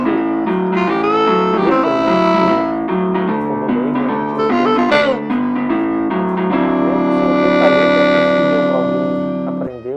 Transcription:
0.05 A2 E3
0.46 A2 F#3
0.72 A2 F#3 F4
0.87 A2 E3 G4
1.03 A4
1.27 A2 F#3
1.53 A2 F#3
1.58 G4
1.66 A2 E3
1.71 C4
1.84 E4
2.07 A2 F#3
2.34 A2 F#3
2.48 A2 E3
2.88 A2 F#3
3.14 A2 F#3
3.28 D3 A3
3.68 D3 B3
3.95 D3 B3
4.08 D3 A3
4.39 A4
4.49 D3 B3 F4
4.65 A4
4.75 D3 B3 F4
4.89 D3 A3 D4
5.30 D3 B3
5.55 D3 B3
5.69 A2 E3
6.10 A2 F#3
6.37 A2 F#3
6.50 D3 F#3 C4 D4 E4

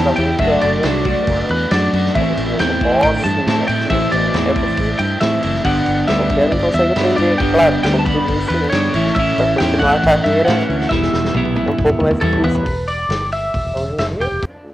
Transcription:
Already playing: E2 E3 B3 E4 G4 A5
0.07 snare
0.16 E2 E4 G4 G5, crash
0.20 B3
0.38 F#1 F#3 A3 D4 F#4 E5, kick, crash
0.61 F#1 D5, crash
0.83 C2 F#3 A3 D4 F#4, snare, crash
1.05 A3 D4 F#4, kick, crash
1.27 F#1, kick, crash
1.49 E2 B4, crash
1.71 F#2 F#3 A3 D4 F#4 D5, snare, crash
1.93 F#2 A3 D4 F#4, crash
2.06 snare
2.15 A1 A2 E3 A3 C4 E4 E5, kick, crash
2.37 A1, crash
2.59 E2 A2 E3 A3 C4 E4 G5, snare, crash
2.81 A3 C4 E4, kick, crash
3.03 A1 G5, kick, crash
3.24 G2 A5, crash
3.47 A2 E3 A3 C4 E4, snare, crash
3.68 A2 A3 C4 E4 G5, crash
3.80 snare
3.90 A1 A2 E3 A3 C4 E4 E5, kick, crash
4.12 A1 D5, crash
4.34 E2 A2 E3 A3 C4 E4, snare, crash
4.56 A3 C4 E4, kick, crash
4.77 A1, kick, crash
4.99 G2 G5, crash
5.20 A2 E3 A3 C4 E4 E5, snare, crash
5.43 F#1 A3 C4 E4, crash
5.54 snare
5.64 G1 G2 D3 G3 B3 D4 F#5, kick, crash
5.86 G1, crash
6.07 D2 G2 D3 G3 B3 D4 E5, snare, crash
6.30 G3 B3 D4, kick, crash
6.52 G1 D5, kick, crash
6.74 E2 E5, crash
6.96 G2 D3 G3 B3 D4, snare, crash
7.08 snare
7.16 G2 B3 D4 D5, crash
7.21 G3
7.38 G1 G2 D3 G3 G5, kick, crash
7.42 B3 D4
7.61 G1, crash
7.84 D2 G2 D3 G3 B3 D4 G5, snare, crash
7.99 A5
8.06 G3 B3 D4 B5, kick, crash
8.28 G1, kick, crash
8.49 E2 B4, crash
8.70 G2 D3 G3 B3 C#5, snare, crash
8.74 D4
8.94 A1 A2 E3 A3 C#4 E4, crash
9.06 snare
9.15 A1 A2 E3 A3 E5, kick, crash
9.19 C#4 E4
9.38 A1, crash
9.58 E2 A2 E3 A3 C#4 G5, snare, crash
9.62 E4
9.79 C#4 E4 F#5, kick, crash
9.84 A3
10.04 A1, kick, crash
10.24 G2 E5, crash
10.45 A2 E3 A3 F#5, snare, crash
10.49 C#4 E4
10.59 snare
10.69 D2 A3 C#4 E4, crash
10.81 snare
10.89 E1 E3 G3 B3 E4 E5, kick, snare
11.02 snare
11.13 E1, snare
11.25 snare
11.34 B1 E3 G3 B3 E4, high tom
11.45 high tom
11.56 G3 B3 E4, high tom
11.68 mid tom
11.79 E1, kick, mid tom
11.89 mid tom
12.00 D2, mid tom
12.11 mid tom
12.21 E2 E3 G3 B3 E4 A4, mid tom
12.33 floor tom
12.43 E2 G3 B3 E4 B4, floor tom
12.55 floor tom
12.66 E1, kick, open hi-hat
12.88 D5, open hi-hat
13.09 G1, snare, open hi-hat
13.32 E5, open hi-hat
13.54 E1, kick, open hi-hat
13.64 E1
13.76 E1, open hi-hat
13.98 F#1 E5, snare, open hi-hat
14.20 E1 G4, open hi-hat
14.32 E1
14.42 open hi-hat

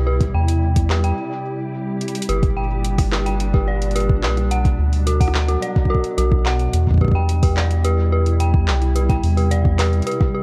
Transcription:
Already playing: C2 G3 E4 D5
0.07 C3 G4
0.20 kick, closed hi-hat
0.34 E2 G5
0.48 closed hi-hat
0.76 kick, closed hi-hat
0.90 G4, cross-stick, clap
0.95 cross-stick
0.99 cross-stick
1.04 G5, closed hi-hat
2.01 closed hi-hat
2.08 closed hi-hat
2.15 closed hi-hat
2.22 closed hi-hat
2.29 G1 A#2 G4, closed hi-hat
2.40 D4, kick, closed hi-hat
2.57 G5
2.85 closed hi-hat
2.98 kick, cross-stick, open hi-hat
3.12 G4, cross-stick, clap
3.26 G5, closed hi-hat
3.40 closed hi-hat
3.54 G4, kick
3.68 D5
3.82 closed hi-hat
3.91 closed hi-hat
3.95 G4, closed hi-hat
4.09 kick
4.23 B1 G4, clap
4.37 cross-stick, closed hi-hat
4.51 B2 F#5, closed hi-hat
4.65 kick, closed hi-hat
4.79 D2 F#3
4.93 open hi-hat
5.07 F#4, closed hi-hat
5.21 F#5, kick, open hi-hat
5.28 cross-stick
5.35 clap
5.48 F#4, closed hi-hat
5.62 D5, closed hi-hat
5.76 kick
5.85 kick
5.90 F#4
5.95 kick
6.04 closed hi-hat
6.18 B1 F#4, closed hi-hat
6.32 kick, cross-stick
6.46 F#5, clap
6.59 closed hi-hat
6.73 E2, closed hi-hat
6.87 G3, kick
6.91 kick
6.94 kick
6.98 kick
7.01 G4, kick
7.05 kick
7.08 kick
7.11 G5, kick
7.29 closed hi-hat
7.42 E4 G4, kick, open hi-hat
7.57 D5, cross-stick, clap
7.71 closed hi-hat
7.84 G4, closed hi-hat
8.12 G4
8.26 closed hi-hat
8.40 G5, closed hi-hat
8.54 kick
8.68 C2, clap
8.82 cross-stick, closed hi-hat
8.96 C3 G4, closed hi-hat
9.09 G5, kick, closed hi-hat
9.23 E2, open hi-hat
9.37 G4, open hi-hat
9.51 D5, closed hi-hat
9.65 kick
9.79 G4, clap, open hi-hat
9.93 G4, closed hi-hat
10.02 closed hi-hat
10.07 G4, closed hi-hat
10.21 kick, cross-stick
10.35 G4

